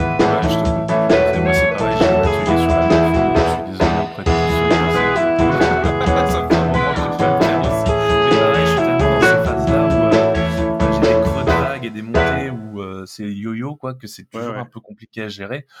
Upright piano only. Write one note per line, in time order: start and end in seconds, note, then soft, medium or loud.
0.00 0.14 E3 medium
0.00 0.14 G#3 medium
0.00 0.14 B3 medium
0.00 0.14 E4 medium
0.20 0.36 E3 loud
0.20 0.36 G#3 loud
0.20 0.36 B3 loud
0.20 0.36 E4 loud
0.43 0.79 E3 medium
0.43 0.79 A3 medium
0.43 0.79 C#4 medium
0.43 0.49 D#4 medium
0.49 0.82 E4 loud
0.89 1.04 E3 loud
0.89 1.04 A3 loud
0.89 1.04 C#4 loud
0.89 1.04 E4 loud
1.11 1.26 E3 medium
1.11 1.27 A3 medium
1.11 1.27 C#4 medium
1.11 1.27 F#4 medium
1.34 1.49 E3 medium
1.34 1.49 A3 medium
1.34 1.49 C#4 medium
1.34 1.50 F#4 medium
1.56 1.71 E3 medium
1.56 1.72 A3 medium
1.56 1.72 C#4 medium
1.56 1.72 E4 medium
1.79 1.94 E3 medium
1.79 1.94 A3 medium
1.79 1.94 C#4 medium
1.79 1.94 E4 medium
2.01 2.17 E3 medium
2.01 2.17 A3 medium
2.01 2.17 C#4 medium
2.01 2.17 F#4 loud
2.24 2.39 E3 medium
2.24 2.39 A3 medium
2.24 2.39 C#4 medium
2.24 2.39 E4 medium
2.46 2.62 E3 loud
2.46 2.62 G#3 medium
2.46 2.62 B3 loud
2.46 2.62 E4 loud
2.69 2.84 E3 medium
2.69 2.85 G#3 medium
2.69 2.85 B3 medium
2.69 2.85 E4 loud
2.91 3.07 E3 medium
2.91 3.07 G#3 medium
2.91 3.07 B3 medium
2.91 3.07 E4 medium
3.14 3.30 E3 medium
3.14 3.30 G#3 medium
3.14 3.30 B3 medium
3.14 3.30 F#4 loud
3.37 3.52 E3 medium
3.37 3.52 G#3 medium
3.37 3.52 B3 medium
3.37 3.52 E4 medium
3.81 3.96 E3 medium
3.81 3.97 G#3 medium
3.81 3.97 B3 loud
4.26 4.42 E3 loud
4.26 4.42 G#3 medium
4.26 4.42 B3 medium
4.26 4.42 E4 loud
4.49 4.65 E3 medium
4.49 4.65 G#3 medium
4.49 4.65 B3 medium
4.49 4.65 E4 medium
4.72 4.87 E3 medium
4.72 4.87 G#3 medium
4.72 4.88 B3 medium
4.72 4.88 E4 medium
4.94 5.10 E3 medium
4.94 5.10 G#3 medium
4.94 5.10 B3 medium
4.94 5.10 E4 medium
5.16 5.32 E3 medium
5.16 5.32 G#3 medium
5.16 5.32 B3 medium
5.16 5.32 E4 medium
5.39 5.55 E3 loud
5.39 5.55 G#3 loud
5.39 5.55 B3 medium
5.39 5.55 E4 loud
5.61 5.77 E3 loud
5.61 5.77 G#3 medium
5.61 5.77 B3 medium
5.61 5.77 E4 loud
5.84 5.99 E3 medium
5.84 5.99 G#3 medium
5.84 6.00 B3 medium
5.84 6.00 E4 medium
6.06 6.22 E3 loud
6.06 6.22 G#3 medium
6.06 6.22 B3 loud
6.06 6.22 C#4 loud
6.28 6.44 G#3 medium
6.28 6.44 B3 medium
6.28 6.44 E4 medium
6.51 6.67 E3 medium
6.51 6.67 G#3 medium
6.51 6.67 B3 medium
6.51 6.67 E4 loud
6.74 6.90 E3 medium
6.74 6.90 G#3 medium
6.74 6.90 B3 medium
6.74 6.90 E4 medium
6.96 7.12 E3 medium
6.96 7.12 G#3 medium
6.96 7.12 B3 medium
6.96 7.12 D4 medium
7.19 7.35 E3 loud
7.19 7.35 G#3 loud
7.19 7.35 B3 loud
7.19 7.35 C#4 loud
7.41 7.57 E3 loud
7.41 7.57 G#3 loud
7.41 7.57 B3 loud
7.41 7.57 E4 loud
7.63 8.00 E3 medium
7.63 8.00 A3 medium
7.63 8.00 C#4 medium
7.63 7.69 D4 medium
7.69 8.03 E4 loud
8.09 8.25 E3 medium
8.09 8.25 A3 medium
8.09 8.25 C#4 medium
8.09 8.25 E4 medium
8.32 8.48 E3 medium
8.32 8.48 A3 medium
8.32 8.48 C#4 medium
8.32 8.48 E4 medium
8.54 8.70 E3 medium
8.54 8.70 A3 medium
8.54 8.70 C#4 medium
8.54 8.70 E4 loud
8.77 8.93 E3 medium
8.77 8.93 A3 medium
8.77 8.93 C#4 medium
8.77 8.93 F#4 medium
9.00 9.15 E3 medium
9.00 9.15 A3 medium
9.00 9.16 C#4 medium
9.00 9.16 E4 loud
9.22 9.38 E3 loud
9.22 9.38 A3 medium
9.22 9.38 C#4 medium
9.22 9.38 E4 loud
9.45 9.60 E3 medium
9.45 9.60 A3 medium
9.45 9.61 C#4 medium
9.45 9.61 F#4 medium
9.67 9.83 E3 loud
9.67 9.83 A3 medium
9.67 9.83 C#4 medium
9.67 9.83 E4 loud
9.91 10.06 E3 medium
9.91 10.06 A3 medium
9.91 10.06 C#4 medium
9.91 10.06 E4 medium
10.12 10.28 E3 medium
10.12 10.28 A3 medium
10.12 10.28 C#4 medium
10.12 10.28 F#4 medium
10.35 10.51 E3 medium
10.35 10.51 A3 medium
10.35 10.51 C#4 medium
10.35 10.51 E4 loud
10.58 10.73 E3 medium
10.58 10.73 A3 medium
10.58 10.73 C#4 medium
10.58 10.74 E4 medium
10.79 10.95 E3 loud
10.79 10.95 A3 loud
10.79 10.95 C#4 loud
10.79 10.96 E4 loud
11.02 11.18 E3 loud
11.02 11.18 A3 loud
11.02 11.18 C#4 loud
11.02 11.18 E4 loud
11.24 11.40 E3 medium
11.24 11.40 A3 medium
11.24 11.40 C#4 medium
11.24 11.40 E4 loud
11.47 11.60 E3 medium
11.47 11.60 G#3 medium
11.47 11.60 B3 medium
11.47 11.60 E4 medium
12.15 12.36 E3 medium
12.15 12.36 G#3 medium
12.15 12.36 B3 medium
12.15 12.36 E4 medium